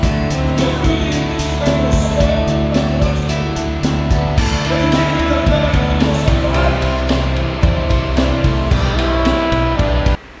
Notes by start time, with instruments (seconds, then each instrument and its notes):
Already playing: tonewheel organ E6
0.03 fingered electric bass D2, steel-string acoustic guitar D3 A3 E4 F#4 A4, overdriven electric guitar D3, trombone A3, grand piano E4 F#4 D5, tonewheel organ D5 F#5, kick, closed hi-hat
0.30 fingered electric bass D2, overdriven electric guitar F#3, trombone C4, closed hi-hat
0.56 overdriven electric guitar F#3, steel-string acoustic guitar A3 E4 F#4 A4, trombone B3, grand piano E4 F#4 D5, snare, closed hi-hat
0.84 overdriven electric guitar A3, trombone A3, kick, closed hi-hat
1.11 steel-string acoustic guitar D3 A3 E4 F#4 A4, grand piano E4 F#4 A4, overdriven electric guitar E4, closed hi-hat
1.37 fingered electric bass D2, overdriven electric guitar D4, steel-string acoustic guitar E4 F#4 A4, closed hi-hat
1.66 fingered electric bass D2, overdriven electric guitar E4, grand piano E4 F#4 C5, snare, closed hi-hat
1.92 overdriven electric guitar D4, steel-string acoustic guitar E4 F#4 A4, kick, closed hi-hat
2.08 snare
2.20 fingered electric bass D2, steel-string acoustic guitar D3 A3 E4 F#4 A4, overdriven electric guitar D3, grand piano E4 F#4 D5, kick, closed hi-hat
2.47 fingered electric bass D2, overdriven electric guitar F#3, closed hi-hat
2.74 overdriven electric guitar F#3, steel-string acoustic guitar A3 E4 F#4 A4, grand piano E4 F#4 D5, snare, closed hi-hat
3.01 overdriven electric guitar A3, steel-string acoustic guitar E4 F#4 A4, kick, closed hi-hat
3.28 steel-string acoustic guitar D3 A3 E4 F#4 A4, grand piano E4 F#4 E5, overdriven electric guitar E4, closed hi-hat
3.55 fingered electric bass D2, overdriven electric guitar D4, steel-string acoustic guitar E4 F#4 A4, grand piano E5, closed hi-hat
3.83 fingered electric bass D2, overdriven electric guitar E4, grand piano E4 F#4 D5 F#5, snare, closed hi-hat
4.10 trombone B3, overdriven electric guitar D4, steel-string acoustic guitar E4 F#4 A4, grand piano A5, kick, closed hi-hat
4.37 fingered electric bass D2, overdriven electric guitar D3 D4 E4 A4, steel-string acoustic guitar D3 E3 A3 D4 E4 A4, trombone A3, grand piano E4 A4 D5, tonewheel organ D5 A5 E6, kick, crash
4.52 overdriven electric guitar D4 E4 A4
4.64 overdriven electric guitar D3 D4 E4, steel-string acoustic guitar A3 D4 E4 A4, trombone E4, ride
4.69 overdriven electric guitar A4
4.92 steel-string acoustic guitar D3 E3 A3 D4 E4 A4, overdriven electric guitar D3 D4 E4, grand piano E4 A4 D5, snare, ride
4.96 overdriven electric guitar A4
5.06 overdriven electric guitar D4 E4 A4
5.19 fingered electric bass D2, muted overdriven electric guitar stroke, ride
5.33 overdriven electric guitar D4 E4 A4
5.46 fingered electric bass D2, steel-string acoustic guitar A3 D4 E4 A4, trombone D4, grand piano E4 A4 D5, kick, ride
5.60 overdriven electric guitar D4 E4 A4
5.73 fingered electric bass D2, overdriven electric guitar D3 D4 E4 A4, steel-string acoustic guitar A3 D4 E4 A4, trombone B3, kick, ride
5.99 overdriven electric guitar D3 D4 E4 A4, steel-string acoustic guitar D3 E3 A3 D4 E4 A4, trombone A3, grand piano E4 A4 D5, snare, ride
6.27 fingered electric bass C2, overdriven electric guitar C3 E3 G3 C4 E4 C5, trombone G3, steel-string acoustic guitar G3 D4 E4 C5, grand piano E4 C5 D5, tonewheel organ C5 E5 D6, kick, ride
6.40 overdriven electric guitar G3 C4 E4 C5
6.53 steel-string acoustic guitar C3 E3 G3 D4 E4 C5, overdriven electric guitar C3 E3 G3 C4 E4 C5, trombone G3, ride
6.68 overdriven electric guitar G3 C4 E4 C5
6.80 fingered electric bass C2, overdriven electric guitar G3 C4 E4 C5, steel-string acoustic guitar G3 D4 E4 C5, ride
7.07 overdriven electric guitar C3 E3 G3 C4 E4 C5, steel-string acoustic guitar C3 E3 G3 D4 E4 C5, grand piano E4 C5 D5, snare, ride
7.20 overdriven electric guitar G3 C4 E4 C5
7.35 muted overdriven electric guitar stroke, ride
7.48 overdriven electric guitar G3 C4 E4 C5
7.61 fingered electric bass E2, steel-string acoustic guitar G3 D4 E4 C5, grand piano E4 C5 D5, kick, ride
7.76 overdriven electric guitar G3 C4 E4 C5
7.89 fingered electric bass C2, overdriven electric guitar G3 C4 E4 C5, steel-string acoustic guitar G3 D4 E4 C5, kick, ride
8.15 overdriven electric guitar C3 E3 G3 C4 E4 C5, steel-string acoustic guitar C3 E3 G3 D4 E4 C5, grand piano E4 C5 D5, snare, ride
8.43 fingered electric bass C2, overdriven electric guitar G3 C4 E4 C5, steel-string acoustic guitar G3 D4 E4 C5, trombone A3, kick, ride
8.58 overdriven electric guitar G3 C4 E4 C5
8.71 fingered electric bass B1, trombone G3, steel-string acoustic guitar B3 D4 G4 B4, overdriven electric guitar B3 D4 G4 B4, grand piano G4 B4 D5, tonewheel organ B4 G5, kick, crash
8.85 overdriven electric guitar D4 G4 B4
8.96 overdriven electric guitar B3 D4, trombone E4, steel-string acoustic guitar G4 B4, ride
9.00 steel-string acoustic guitar D4, overdriven electric guitar G4 B4
9.25 overdriven electric guitar B3 D4 G4 B4, steel-string acoustic guitar B3 D4 G4 B4, grand piano G4 B4 E5, snare, ride
9.38 overdriven electric guitar D4 G4 B4
9.52 fingered electric bass B1, muted overdriven electric guitar stroke, ride
9.66 overdriven electric guitar D4 G4 B4
9.77 fingered electric bass B1, steel-string acoustic guitar B3 D4 G4 B4, trombone D4, grand piano G4 B4 D5, kick, ride
9.92 overdriven electric guitar D4 G4 B4
10.05 fingered electric bass B1, overdriven electric guitar B3 D4 G4 B4, steel-string acoustic guitar D4 G4 B4, kick, ride